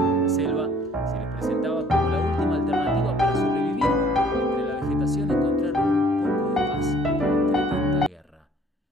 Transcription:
grand piano
Already playing: F#2 F#3 A4 A5
0.45 A3 E4 F#4
0.94 B1
1.41 A3 B3 C4 D#4
1.90 E2 G4 G5
2.38 G3 D4 E4 F#4
2.73 F#4 F#5
2.86 B1 B2 E4 E5
3.19 G4 G5
3.34 G3 D4 E4 F#4
3.81 A1 B4 B5
4.16 G4 G5
4.32 A3 B3 C4 G4
4.81 D2
5.29 B3 C4 D4 E4 F#4
5.75 G2 G4 G5
6.25 G3 A3 B3 F#4
6.56 F#4 F#5
6.73 D2
7.05 E4 E5
7.20 G3 A3 B3 D4 F#4 D5
7.54 F#4 F#5
7.71 D2 F#3
8.02 F#5

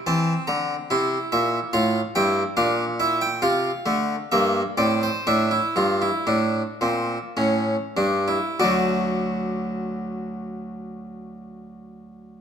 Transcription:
harpsichord
0.07 E3 C4 A5
0.47 D3 A#5
0.90 C3 E4 C6
1.32 A#2 E5
1.73 A2 F4 F5
2.15 G2 E4 G5
2.57 A#2 D4 F5
3.00 E4 E5
3.21 G5
3.42 C3 F4 F5
3.86 D3 A3
4.32 G2 A#3 E5
4.77 A2 C4 D5
5.03 C5
5.27 A2 D4 E5
5.51 E4
5.76 G2 F4
6.02 E4
6.27 A2 D4
6.81 A#2 C4
7.37 A2 C#4
7.97 G2 D4
8.28 E4
8.60 D2 F#3 A3 F#4 D5

